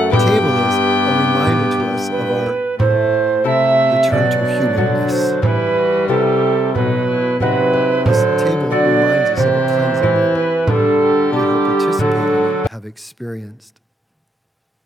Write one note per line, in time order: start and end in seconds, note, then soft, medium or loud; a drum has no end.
0.00 0.12 F#2 medium
0.00 0.14 A3 medium
0.00 0.10 F#4 soft
0.00 0.13 A4 medium
0.00 0.11 C5 medium
0.00 0.12 F#5 loud
0.11 2.43 G2 medium
0.11 2.44 G2 medium
0.11 2.59 B3 medium
0.11 2.75 G4 medium
0.11 1.80 G4 medium
0.11 2.75 B4 medium
0.11 2.42 G5 loud
0.11 frame drum medium
1.47 frame drum soft
1.80 frame drum soft
2.12 2.75 B4 medium
2.46 frame drum soft
2.79 3.41 A2 soft
2.79 3.42 A2 medium
2.79 3.41 A3 soft
2.79 3.44 C5 medium
2.79 frame drum medium
3.44 4.07 C3 soft
3.44 4.13 C3 medium
3.44 4.10 A3 medium
3.44 4.07 C4 soft
3.44 4.07 E4 soft
3.44 4.07 A4 soft
3.44 4.11 E5 medium
4.11 4.73 B2 soft
4.11 4.77 B2 medium
4.11 5.44 F#3 medium
4.11 4.42 F#4 medium
4.11 5.12 D5 medium
4.11 frame drum soft
4.44 5.41 D4 medium
4.77 5.39 B2 soft
4.77 5.42 D3 medium
4.77 5.39 D3 soft
4.77 5.39 D4 soft
4.77 5.40 F#4 soft
4.77 frame drum soft
5.10 5.42 C5 medium
5.10 frame drum soft
5.42 6.05 E3 medium
5.42 6.10 E3 medium
5.42 6.76 G3 medium
5.42 5.79 E4 medium
5.42 5.47 C5 medium
5.42 frame drum medium
5.46 6.08 B4 medium
5.77 6.10 F#4 medium
6.08 6.70 C3 soft
6.08 6.77 C3 medium
6.08 6.71 B3 soft
6.08 6.71 E4 soft
6.08 6.74 G4 medium
6.08 6.71 G4 soft
6.08 6.73 A4 medium
6.75 7.36 B2 soft
6.75 7.41 B2 medium
6.75 7.39 F#3 medium
6.75 7.07 D#4 medium
6.75 7.39 B4 medium
6.75 frame drum soft
7.09 7.40 E4 medium
7.40 8.03 C3 soft
7.40 8.08 C3 medium
7.40 8.05 F#3 medium
7.40 8.03 B3 soft
7.40 8.03 D#4 soft
7.40 7.73 F#4 medium
7.40 8.05 B4 medium
7.40 8.03 F#5 soft
7.40 frame drum soft
7.74 8.06 G4 medium
7.74 frame drum soft
8.06 9.10 D3 medium
8.06 9.06 D3 medium
8.06 8.70 F#3 medium
8.06 8.72 A4 medium
8.06 8.48 C5 medium
8.06 frame drum medium
8.70 9.38 F#3 medium
8.70 9.33 A3 soft
8.70 9.33 D4 soft
8.70 9.33 F#4 soft
8.70 9.04 F#4 medium
8.70 9.33 D5 medium
9.06 9.40 F#4 medium
9.37 10.04 C3 medium
9.37 9.99 C3 soft
9.37 10.68 E3 medium
9.37 10.02 G4 medium
9.37 10.33 C5 medium
9.37 frame drum soft
10.03 10.64 E3 soft
10.03 10.70 E3 medium
10.03 10.64 C4 soft
10.03 10.67 E4 medium
10.03 10.65 E4 soft
10.03 10.65 G4 soft
10.03 frame drum soft
10.35 10.72 B4 medium
10.35 frame drum soft
10.67 11.95 D3 medium
10.67 11.99 D3 medium
10.67 11.33 G3 medium
10.67 11.01 D4 medium
10.67 11.33 A4 medium
10.67 frame drum medium
11.02 11.98 G4 medium
11.33 12.00 G3 medium
11.33 11.95 D4 soft
11.33 11.95 G4 medium
11.33 11.98 G4 medium
11.99 12.64 D3 medium
11.99 12.61 D3 medium
11.99 12.67 F#3 medium
11.99 12.64 F#4 medium
11.99 12.64 A4 medium
11.99 frame drum soft